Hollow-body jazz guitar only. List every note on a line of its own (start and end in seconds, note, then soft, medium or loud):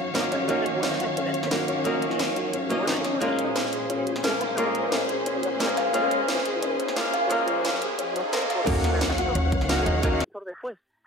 0.00 0.12 F#3 medium
0.00 0.13 A#3 medium
0.00 0.13 C#4 medium
0.00 0.13 D#4 medium
0.00 0.13 A#4 medium
0.14 0.47 F#3 medium
0.14 0.47 A#3 medium
0.14 0.47 C#4 medium
0.14 0.47 D#4 medium
0.14 0.47 A#4 medium
0.48 1.49 F#3 medium
0.48 1.49 A#3 medium
0.48 1.49 C#4 medium
0.48 1.50 D#4 medium
0.48 1.50 A#4 medium
1.51 1.83 F#3 medium
1.51 1.83 A#3 medium
1.51 1.83 C#4 medium
1.51 1.84 D#4 medium
1.51 1.84 A#4 medium
1.84 2.68 F#3 medium
1.84 2.69 A#3 medium
1.84 2.69 C#4 medium
1.84 2.69 D#4 medium
1.84 2.69 A#4 medium
2.69 3.19 F#3 medium
2.69 3.20 A#3 medium
2.69 3.20 C#4 medium
2.69 3.20 D#4 medium
2.69 3.20 D#5 medium
3.20 4.21 G#3 medium
3.20 4.22 A#3 medium
3.20 4.22 C#4 medium
3.20 4.22 F4 medium
3.20 4.22 A#4 loud
4.23 4.56 G#3 medium
4.23 4.56 A#3 medium
4.23 4.56 C#4 medium
4.23 4.56 F4 medium
4.23 4.56 A#4 medium
4.57 5.58 G#3 medium
4.57 5.58 A#3 medium
4.57 5.58 C#4 medium
4.57 5.59 F4 medium
4.57 5.59 A#4 medium
5.60 5.92 G#3 medium
5.60 5.92 A#3 medium
5.60 5.92 C#4 medium
5.60 5.92 F4 medium
5.60 5.93 A#4 medium
5.93 6.94 G#3 medium
5.93 6.94 A#3 medium
5.93 6.95 C#4 medium
5.93 6.95 F4 medium
5.93 6.95 A#4 loud
6.96 7.28 G#3 medium
6.96 7.29 A#3 medium
6.96 7.29 C#4 medium
6.96 7.29 F4 medium
6.96 7.29 A#4 medium
7.30 8.30 G#3 medium
7.30 8.31 A#3 medium
7.30 8.31 C#4 medium
7.30 8.31 F4 medium
7.30 8.32 A#4 loud
8.32 8.65 G#3 medium
8.32 8.65 A#3 medium
8.32 8.65 C#4 medium
8.32 8.65 F4 medium
8.32 8.65 A#4 medium
8.66 9.67 F#3 medium
8.66 9.67 A#3 medium
8.66 9.67 C#4 medium
8.66 9.68 D#4 medium
8.66 9.68 A#4 loud
9.69 10.01 F#3 medium
9.69 10.01 A#3 medium
9.69 10.02 C#4 medium
9.69 10.02 D#4 medium
9.69 10.02 A#4 medium
10.02 10.24 F#3 medium
10.02 10.24 A#3 medium
10.02 10.24 C#4 medium
10.02 10.24 D#4 medium
10.02 10.24 A#4 medium